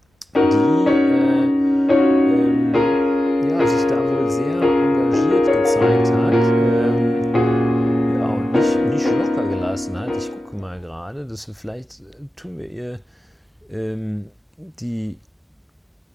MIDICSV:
0, 0, Header, 1, 2, 480
1, 0, Start_track
1, 0, Key_signature, -6, "minor"
1, 0, Tempo, 681818
1, 251, Time_signature, 4, 2, 24, 8
1, 9421, End_track
2, 0, Start_track
2, 0, Title_t, "Grand piano"
2, 0, Program_c, 0, 0
2, 245, Note_on_c, 0, 61, 73
2, 249, Note_on_c, 0, 63, 67
2, 252, Note_on_c, 0, 66, 68
2, 253, Note_on_c, 0, 70, 80
2, 394, Control_c, 0, 64, 127
2, 546, Note_off_c, 0, 61, 0
2, 548, Note_off_c, 0, 63, 0
2, 549, Note_off_c, 0, 66, 0
2, 550, Note_off_c, 0, 70, 0
2, 608, Note_on_c, 0, 61, 73
2, 609, Note_on_c, 0, 63, 65
2, 613, Note_on_c, 0, 66, 64
2, 616, Note_on_c, 0, 73, 82
2, 1204, Note_off_c, 0, 61, 0
2, 1205, Note_off_c, 0, 63, 0
2, 1207, Note_off_c, 0, 66, 0
2, 1208, Note_off_c, 0, 73, 0
2, 1330, Note_on_c, 0, 61, 70
2, 1334, Note_on_c, 0, 63, 64
2, 1335, Note_on_c, 0, 65, 55
2, 1340, Note_on_c, 0, 73, 78
2, 1379, Note_off_c, 0, 65, 0
2, 1382, Note_on_c, 0, 66, 66
2, 1916, Note_off_c, 0, 61, 0
2, 1927, Note_on_c, 0, 61, 76
2, 1932, Note_on_c, 0, 65, 68
2, 1933, Note_off_c, 0, 63, 0
2, 1933, Note_on_c, 0, 68, 70
2, 1936, Note_off_c, 0, 73, 0
2, 1936, Note_on_c, 0, 70, 86
2, 1942, Control_c, 0, 64, 0
2, 1956, Note_off_c, 0, 66, 0
2, 2049, Control_c, 0, 64, 127
2, 2425, Note_off_c, 0, 61, 0
2, 2427, Note_off_c, 0, 65, 0
2, 2428, Note_off_c, 0, 68, 0
2, 2430, Note_off_c, 0, 70, 0
2, 2529, Note_on_c, 0, 61, 75
2, 2530, Note_on_c, 0, 65, 70
2, 2534, Note_on_c, 0, 68, 67
2, 2536, Note_on_c, 0, 70, 83
2, 3125, Note_off_c, 0, 61, 0
2, 3125, Note_off_c, 0, 65, 0
2, 3127, Note_off_c, 0, 68, 0
2, 3128, Note_off_c, 0, 70, 0
2, 3249, Note_on_c, 0, 61, 69
2, 3250, Note_on_c, 0, 65, 69
2, 3253, Note_on_c, 0, 68, 65
2, 3257, Note_on_c, 0, 70, 75
2, 3602, Note_off_c, 0, 68, 0
2, 3611, Note_off_c, 0, 65, 0
2, 3612, Note_on_c, 0, 68, 55
2, 3614, Note_off_c, 0, 70, 0
2, 3617, Note_on_c, 0, 63, 50
2, 3726, Note_off_c, 0, 68, 0
2, 3728, Note_off_c, 0, 63, 0
2, 3737, Note_on_c, 0, 70, 66
2, 3740, Note_on_c, 0, 65, 56
2, 3849, Note_off_c, 0, 70, 0
2, 3850, Note_off_c, 0, 65, 0
2, 3856, Note_on_c, 0, 73, 59
2, 3860, Note_on_c, 0, 68, 52
2, 3944, Note_off_c, 0, 61, 0
2, 3968, Note_off_c, 0, 73, 0
2, 3970, Note_off_c, 0, 68, 0
2, 3978, Note_on_c, 0, 77, 55
2, 3980, Note_on_c, 0, 70, 53
2, 4086, Note_off_c, 0, 70, 0
2, 4089, Note_on_c, 0, 46, 73
2, 4090, Note_on_c, 0, 61, 66
2, 4093, Note_on_c, 0, 65, 68
2, 4096, Note_on_c, 0, 66, 68
2, 4097, Note_on_c, 0, 70, 86
2, 4101, Control_c, 0, 64, 0
2, 4203, Note_off_c, 0, 77, 0
2, 4221, Control_c, 0, 64, 127
2, 4388, Note_off_c, 0, 46, 0
2, 4388, Note_off_c, 0, 61, 0
2, 4390, Note_off_c, 0, 65, 0
2, 4391, Note_off_c, 0, 66, 0
2, 4391, Note_off_c, 0, 70, 0
2, 4448, Note_on_c, 0, 46, 74
2, 4450, Note_on_c, 0, 61, 69
2, 4452, Note_on_c, 0, 65, 69
2, 4455, Note_on_c, 0, 66, 66
2, 4458, Note_on_c, 0, 70, 86
2, 5045, Note_off_c, 0, 46, 0
2, 5045, Note_off_c, 0, 61, 0
2, 5047, Note_off_c, 0, 65, 0
2, 5048, Note_off_c, 0, 66, 0
2, 5050, Note_off_c, 0, 70, 0
2, 5167, Note_on_c, 0, 46, 72
2, 5170, Note_on_c, 0, 61, 64
2, 5173, Note_on_c, 0, 65, 69
2, 5174, Note_on_c, 0, 66, 65
2, 5174, Note_on_c, 0, 68, 78
2, 5863, Note_off_c, 0, 46, 0
2, 5865, Note_off_c, 0, 61, 0
2, 5866, Note_off_c, 0, 65, 0
2, 5867, Note_off_c, 0, 66, 0
2, 5867, Note_off_c, 0, 68, 0
2, 6011, Note_on_c, 0, 59, 76
2, 6014, Note_on_c, 0, 61, 67
2, 6014, Note_on_c, 0, 63, 70
2, 6015, Note_on_c, 0, 65, 70
2, 6020, Control_c, 0, 64, 0
2, 6021, Note_on_c, 0, 70, 83
2, 6145, Control_c, 0, 64, 127
2, 6309, Note_off_c, 0, 59, 0
2, 6310, Note_off_c, 0, 61, 0
2, 6310, Note_off_c, 0, 63, 0
2, 6311, Note_off_c, 0, 65, 0
2, 6313, Note_off_c, 0, 70, 0
2, 6370, Note_on_c, 0, 59, 78
2, 6372, Note_on_c, 0, 61, 70
2, 6374, Note_on_c, 0, 63, 72
2, 6377, Note_on_c, 0, 65, 68
2, 6378, Note_on_c, 0, 70, 85
2, 6966, Note_off_c, 0, 59, 0
2, 6967, Note_off_c, 0, 61, 0
2, 6968, Note_off_c, 0, 63, 0
2, 6969, Note_off_c, 0, 65, 0
2, 6970, Note_off_c, 0, 70, 0
2, 7089, Note_on_c, 0, 59, 69
2, 7092, Note_on_c, 0, 61, 67
2, 7096, Note_on_c, 0, 63, 66
2, 7096, Note_on_c, 0, 65, 67
2, 7099, Note_on_c, 0, 70, 81
2, 7456, Note_on_c, 0, 75, 69
2, 7566, Note_off_c, 0, 75, 0
2, 7574, Note_on_c, 0, 80, 66
2, 7784, Note_off_c, 0, 59, 0
2, 7786, Note_off_c, 0, 61, 0
2, 7788, Note_off_c, 0, 63, 0
2, 7788, Note_off_c, 0, 65, 0
2, 7789, Note_off_c, 0, 70, 0
2, 7908, Note_off_c, 0, 80, 0
2, 7940, Control_c, 0, 64, 0
2, 9421, End_track
0, 0, End_of_file